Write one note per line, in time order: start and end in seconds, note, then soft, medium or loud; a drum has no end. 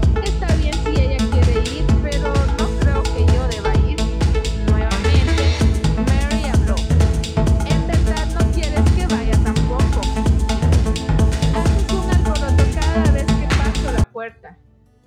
0.00 0.13 A1 medium
0.00 14.04 E4 medium
0.00 14.04 A4 medium
0.00 6.44 B4 medium
0.00 kick loud
0.00 shaker medium
0.16 0.19 A4 medium
0.16 low woodblock soft
0.26 0.69 A1 medium
0.26 open hi-hat medium
0.26 shaker medium
0.48 0.54 A3 medium
0.48 kick loud
0.48 snare loud
0.48 shaker medium
0.62 open hi-hat soft
0.72 1.27 A1 medium
0.72 open hi-hat medium
0.72 low woodblock soft
0.72 shaker medium
0.86 0.89 A4 medium
0.96 kick loud
0.96 shaker medium
1.19 1.24 A3 medium
1.19 open hi-hat medium
1.19 shaker medium
1.32 1.49 E2 medium
1.32 closed hi-hat soft
1.32 low woodblock soft
1.42 kick medium
1.42 snare loud
1.42 shaker medium
1.55 1.63 A1 medium
1.55 1.59 A4 medium
1.65 snare soft
1.65 open hi-hat medium
1.65 shaker medium
1.79 1.86 G1 medium
1.89 1.99 A1 medium
1.89 1.93 A3 medium
1.89 kick loud
1.89 low woodblock soft
1.89 shaker medium
2.12 2.55 A1 medium
2.12 open hi-hat medium
2.12 shaker medium
2.25 2.29 A4 medium
2.35 kick medium
2.35 snare medium
2.35 shaker medium
2.48 open hi-hat soft
2.48 low woodblock soft
2.59 3.13 A1 medium
2.59 2.63 A3 medium
2.59 open hi-hat medium
2.81 kick loud
2.81 shaker medium
2.95 2.99 A4 medium
3.05 open hi-hat medium
3.05 low woodblock soft
3.05 shaker medium
3.18 3.35 E2 medium
3.18 closed hi-hat soft
3.28 3.33 A3 medium
3.28 kick medium
3.28 snare loud
3.28 shaker medium
3.41 3.49 A1 medium
3.41 closed hi-hat soft
3.51 open hi-hat medium
3.51 shaker medium
3.65 3.72 G1 medium
3.65 3.68 A4 medium
3.65 low woodblock soft
3.74 3.85 A1 medium
3.74 kick loud
3.74 shaker medium
3.98 4.41 A1 medium
3.98 4.03 A3 medium
3.98 open hi-hat medium
3.98 shaker medium
4.21 kick loud
4.21 snare loud
4.21 low woodblock soft
4.21 shaker medium
4.35 4.38 A4 medium
4.35 open hi-hat soft
4.45 4.99 A1 medium
4.45 open hi-hat medium
4.45 shaker medium
4.68 4.73 A3 medium
4.68 kick loud
4.68 reverse cymbal medium
4.68 shaker medium
4.81 low woodblock soft
4.91 4.94 G3 loud
4.91 snare medium
4.91 open hi-hat medium
4.91 shaker medium
5.04 5.29 E2 loud
5.04 5.06 A4 loud
5.04 snare medium
5.04 open hi-hat soft
5.04 shaker medium
5.14 kick medium
5.14 snare loud
5.14 shaker medium
5.28 5.35 D2 medium
5.28 5.31 E4 loud
5.28 snare medium
5.28 shaker medium
5.38 5.48 E2 medium
5.38 5.40 A4 medium
5.38 snare soft
5.38 open hi-hat medium
5.38 low woodblock soft
5.38 shaker medium
5.61 5.71 A1 medium
5.61 5.66 A3 medium
5.61 14.04 C4 medium
5.61 kick loud
5.61 shaker medium
5.74 shaker soft
5.84 6.27 A1 medium
5.84 open hi-hat medium
5.84 low conga medium
5.84 low woodblock soft
5.84 shaker medium
5.97 6.01 A3 medium
6.07 kick loud
6.07 snare loud
6.07 shaker medium
6.21 open hi-hat soft
6.21 shaker soft
6.31 6.85 A1 medium
6.31 6.35 A3 medium
6.31 open hi-hat medium
6.41 13.88 A5 medium
6.41 low woodblock soft
6.41 shaker soft
6.54 kick loud
6.54 shaker medium
6.67 6.71 A3 medium
6.67 shaker soft
6.77 open hi-hat medium
6.77 shaker medium
6.90 7.07 E2 loud
6.90 closed hi-hat soft
6.90 low conga medium
6.90 shaker soft
7.00 7.05 A3 medium
7.00 kick loud
7.00 snare loud
7.00 low woodblock soft
7.00 shaker medium
7.14 7.21 A1 loud
7.14 closed hi-hat soft
7.14 shaker soft
7.23 open hi-hat medium
7.23 shaker medium
7.37 7.44 G1 medium
7.37 7.40 A3 medium
7.37 low conga medium
7.47 7.57 A1 medium
7.47 kick loud
7.47 shaker medium
7.60 low woodblock soft
7.60 shaker soft
7.70 8.13 A1 medium
7.70 7.75 A3 medium
7.70 open hi-hat medium
7.70 low conga medium
7.70 shaker medium
7.93 kick loud
7.93 snare loud
7.93 shaker medium
8.07 8.10 A3 medium
8.07 open hi-hat soft
8.07 shaker soft
8.17 8.71 A1 medium
8.17 open hi-hat medium
8.17 low woodblock soft
8.17 shaker medium
8.30 shaker soft
8.40 8.45 A3 medium
8.40 kick loud
8.40 shaker medium
8.53 shaker soft
8.63 open hi-hat medium
8.63 shaker medium
8.76 8.93 E2 loud
8.76 8.80 A3 medium
8.76 closed hi-hat soft
8.76 low woodblock soft
8.76 shaker soft
8.86 kick loud
8.86 snare loud
8.86 shaker medium
9.00 9.07 A1 loud
9.00 shaker soft
9.10 9.14 A3 medium
9.10 snare soft
9.10 open hi-hat medium
9.10 shaker medium
9.23 9.31 G1 medium
9.33 9.43 A1 loud
9.33 kick loud
9.33 low woodblock soft
9.33 shaker medium
9.46 9.50 A3 medium
9.46 shaker soft
9.56 9.99 A1 medium
9.56 open hi-hat medium
9.56 low conga medium
9.56 shaker medium
9.79 9.84 A3 medium
9.79 kick loud
9.79 snare loud
9.79 shaker medium
9.93 open hi-hat soft
9.93 low woodblock soft
9.93 shaker soft
10.03 10.57 A1 medium
10.03 open hi-hat medium
10.16 10.20 A3 medium
10.16 shaker soft
10.26 kick loud
10.26 shaker medium
10.39 shaker soft
10.49 10.54 A3 medium
10.49 open hi-hat loud
10.49 low woodblock soft
10.49 shaker medium
10.62 10.79 E2 loud
10.62 closed hi-hat soft
10.62 low conga medium
10.62 shaker soft
10.72 kick loud
10.72 snare loud
10.72 shaker medium
10.86 10.93 A1 loud
10.86 10.89 A3 medium
10.86 closed hi-hat soft
10.86 shaker soft
10.96 open hi-hat medium
11.09 11.17 G1 medium
11.09 low conga medium
11.09 low woodblock soft
11.19 11.29 A1 loud
11.19 11.24 A3 medium
11.19 kick loud
11.19 open hi-hat medium
11.19 shaker medium
11.32 snare loud
11.32 shaker medium
11.32 shaker soft
11.42 11.85 A1 medium
11.42 open hi-hat medium
11.42 low conga medium
11.55 11.59 A3 medium
11.55 open hi-hat medium
11.65 kick loud
11.65 snare medium
11.65 low woodblock soft
11.65 shaker medium
11.79 open hi-hat soft
11.79 shaker soft
11.89 12.43 A1 medium
11.89 11.94 A3 medium
11.89 open hi-hat medium
12.02 shaker soft
12.12 kick loud
12.12 shaker medium
12.25 12.29 A3 medium
12.25 low woodblock soft
12.25 shaker soft
12.35 open hi-hat medium
12.35 shaker medium
12.48 12.73 E2 medium
12.48 closed hi-hat soft
12.48 shaker soft
12.58 12.66 A4 medium
12.58 kick loud
12.58 snare loud
12.58 shaker medium
12.72 12.83 G1 medium
12.72 shaker soft
12.82 12.92 D2 medium
12.82 snare soft
12.82 open hi-hat medium
12.82 low woodblock soft
12.82 shaker medium
12.95 13.00 A3 medium
13.05 13.15 A1 medium
13.05 kick loud
13.05 shaker medium
13.18 shaker soft
13.28 13.71 A1 medium
13.28 13.33 A3 medium
13.28 open hi-hat medium
13.28 low conga medium
13.28 low woodblock soft
13.28 shaker medium
13.51 kick loud
13.51 snare loud
13.51 clap medium
13.51 shaker medium
13.65 13.67 A3 medium
13.65 open hi-hat soft
13.65 shaker soft
13.75 14.04 A1 medium
13.75 open hi-hat medium
13.88 low woodblock soft
13.88 shaker soft
13.98 14.03 A3 medium
13.98 kick loud
13.98 shaker medium